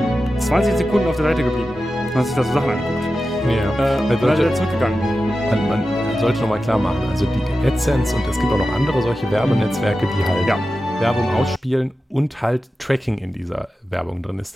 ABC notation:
X:1
M:6/8
L:1/16
Q:3/8=73
K:E
V:1 name="Violin section"
B8- B z3 | g4 f2 e4 d2 | c4 d2 c6 | g2 e2 f2 e2 d2 c2 |
d6 e f g a b c' | [K:D] b4 a2 g4 f2 | b4 a2 a4 f2 |]
V:2 name="Violin section"
z2 [Be]4 [Bd]2 [Bd]4 | [GB]2 [GB]2 [GB]2 [GB]2 [GB]2 [GB]2 | [Gc]2 [Gc]2 [Gc]2 [EA]2 [Fc]2 [EA]2 | [GB]2 [EG]2 [GB]2 [Cc]2 [Ee]2 [Cc]2 |
[DB]2 [Fd]2 [DB]2 [Fd]2 [DB]2 [Fd]2 | [K:D] [FB]2 [Dd]2 [FB]2 [GB]2 [Dd]2 [GB]2 | [GA]2 [EG]2 [GA]2 A2 [Fd]2 A2 |]
V:3 name="Viola section"
z2 [G,G]4 [B,F]2 [B,F]4 | [G,E]2 [B,G]2 [G,E]2 [B,G]2 [G,E]2 [B,G]2 | [G,E]2 C2 [G,E]2 [A,E]2 [CF]2 [A,E]2 | [G,E]2 [B,G]2 [G,E]2 [CE]2 [A,C]2 [CE]2 |
[D,B,]2 [F,D]2 [D,B,]2 [F,D]2 [D,B,]2 [F,D]2 | [K:D] [D,B,]2 [F,D]2 [D,B,]2 [D,B,]2 [G,D]2 [D,B,]2 | [G,C]2 [E,A,]2 [G,C]2 [F,D]2 [A,F]2 [F,D]2 |]
V:4 name="Cello section" clef=bass
B,8- B,2 z2 | E,,12 | C,,6 F,,6 | G,,6 A,,6 |
B,,12- | [K:D] B,,6 G,,6- | G,,6 F,,6 |]
V:5 name="Double bass section" clef=bass
B,,,6 B,,,6 | E,,,12 | C,,6 F,,,6 | G,,,6 A,,,6 |
B,,,12- | [K:D] B,,,6 G,,,6- | G,,,6 F,,,6 |]